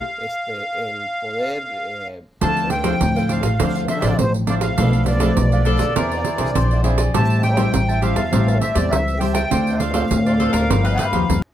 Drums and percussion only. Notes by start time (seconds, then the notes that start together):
2.41 pandeiro
2.57 pandeiro
2.70 pandeiro
2.84 pandeiro
3.01 pandeiro
3.16 pandeiro
3.29 pandeiro
3.43 pandeiro
3.60 pandeiro
3.75 pandeiro
3.88 pandeiro
4.02 pandeiro
4.19 pandeiro
4.34 pandeiro
4.47 pandeiro
4.61 pandeiro
4.78 pandeiro
4.93 pandeiro
5.06 pandeiro
5.20 pandeiro
5.37 pandeiro
5.52 pandeiro
5.65 pandeiro
5.79 pandeiro
5.96 pandeiro
6.11 pandeiro
6.25 pandeiro
6.38 pandeiro
6.55 pandeiro
6.71 pandeiro
6.84 pandeiro
6.98 pandeiro
7.14 pandeiro
7.30 pandeiro
7.43 pandeiro
7.57 pandeiro
7.74 pandeiro
7.89 pandeiro
8.02 pandeiro
8.16 pandeiro
8.33 pandeiro
8.48 pandeiro
8.61 pandeiro
8.75 pandeiro
8.93 pandeiro
9.08 pandeiro
9.21 pandeiro
9.35 pandeiro
9.51 pandeiro
9.67 pandeiro
9.80 pandeiro
9.94 pandeiro
10.11 pandeiro
10.26 pandeiro
10.40 pandeiro
10.54 pandeiro
10.71 pandeiro
10.86 pandeiro
10.99 pandeiro
11.13 pandeiro
11.30 pandeiro